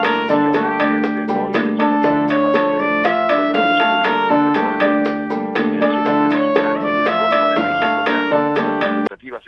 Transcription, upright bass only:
0.00 0.72 G1 medium
0.78 1.25 D2 medium
1.28 1.52 C#2 medium
1.54 2.73 D2 medium
2.79 3.50 A1 medium
3.54 4.73 G1 medium
4.81 5.51 D2 medium
5.55 6.74 D2 medium
6.79 7.51 A1 medium
7.56 8.74 G1 medium
8.81 9.07 D2 medium

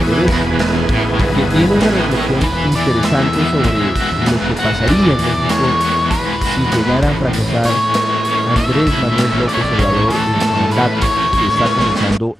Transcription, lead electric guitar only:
2.44 2.75 B4 medium
2.75 3.05 D5 medium
3.05 3.67 E5 medium
3.68 4.24 E5 medium
4.59 4.90 F#5 medium
4.89 5.50 D5 medium
5.51 6.07 C#5 medium
6.10 6.98 B4 medium
7.65 8.53 C#5 loud
8.57 9.44 E5 medium
9.48 9.54 D5 medium
9.54 9.61 C#5 medium
9.62 9.78 D5 medium
9.80 10.11 C#5 medium
10.08 10.72 A4 medium
10.72 11.03 B4 medium
11.03 11.90 C#5 medium

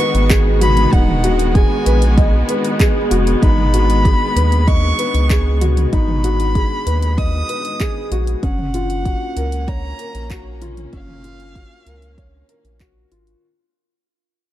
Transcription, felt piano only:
0.00 0.93 D#4 medium
0.00 0.61 F#4 medium
0.00 0.30 G#4 medium
0.00 1.86 B4 medium
0.00 2.18 D#5 medium
0.30 0.48 G#4 loud
0.61 0.79 F#4 medium
0.93 1.22 D#4 medium
1.24 1.42 F#4 medium
1.55 1.73 G#4 medium
1.86 2.16 B4 medium
2.18 2.47 D#5 medium
2.49 2.67 B4 medium
2.80 2.98 G#4 loud
3.11 3.29 F#4 medium
3.43 3.72 D#4 medium
3.74 4.04 F#4 medium
4.05 4.23 G#4 medium
4.36 4.66 B4 medium
4.68 4.97 D#5 medium
4.99 5.17 B4 medium
5.30 5.48 G#4 loud
5.61 5.79 F#4 medium
5.93 6.22 D#4 medium
6.24 6.42 F#4 medium
6.55 6.73 G#4 medium
6.87 7.16 B4 medium
7.18 7.48 D#5 medium
7.49 7.67 B4 medium
7.80 7.98 G#4 loud
8.12 8.30 F#4 medium
8.43 8.73 C#4 medium
8.74 9.04 F4 medium
9.06 9.23 F#4 medium
9.37 9.66 A#4 medium
9.68 9.98 C#5 medium
9.99 10.17 A#4 medium
10.31 10.48 F#4 loud
10.62 10.79 F4 loud
10.93 11.23 C#4 medium
11.24 11.42 F4 medium
11.56 11.73 F#4 medium
11.87 12.16 A#4 medium
12.18 12.48 C#5 medium
12.49 12.67 A#4 medium
12.80 12.98 F#4 loud
13.12 13.29 F4 loud

